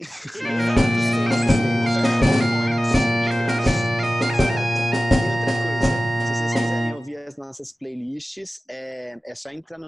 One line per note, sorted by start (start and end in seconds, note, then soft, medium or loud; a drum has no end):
0.40 6.89 A#2 medium
0.40 6.89 A#3 medium
0.40 0.45 C5 medium
0.45 0.59 C5 medium
0.45 0.49 D5 medium
0.59 0.69 A#4 medium
0.69 0.77 D#5 medium
0.77 1.13 D5 medium
0.77 concert bass drum medium
0.77 snare medium
1.13 1.26 D#5 medium
1.13 snare soft
1.26 1.31 G5 medium
1.31 1.43 F5 medium
1.31 snare medium
1.43 1.49 G#5 medium
1.49 1.86 G5 loud
1.49 concert bass drum medium
1.49 snare medium
1.85 2.04 F5 medium
1.85 snare soft
2.04 2.22 D#5 medium
2.04 snare medium
2.22 2.41 D5 medium
2.22 concert bass drum medium
2.22 snare loud
2.41 2.68 F5 medium
2.68 2.72 G5 medium
2.72 2.78 F5 medium
2.78 2.94 D#5 medium
2.94 3.27 D5 loud
2.94 concert bass drum soft
2.94 snare medium
3.27 3.49 C5 medium
3.27 3.31 F5 medium
3.27 snare soft
3.48 3.59 A#4 medium
3.48 snare medium
3.59 3.67 D#5 medium
3.66 3.99 D5 medium
3.66 concert bass drum medium
3.66 snare medium
3.99 4.22 D#5 loud
3.99 4.03 F5 loud
3.99 snare soft
4.21 4.30 F5 loud
4.21 snare medium
4.30 4.39 G#5 medium
4.30 4.34 A#5 medium
4.39 4.49 G5 medium
4.39 concert bass drum medium
4.39 snare medium
4.49 4.57 A#5 medium
4.57 4.92 G#5 loud
4.75 snare soft
4.92 6.52 A#5 medium
4.92 snare medium
5.11 concert bass drum medium
5.11 snare loud
5.47 snare medium
5.83 concert bass drum medium
5.83 snare medium
6.19 snare soft
6.52 6.89 A#5 medium
6.52 6.56 C6 medium
6.52 snare medium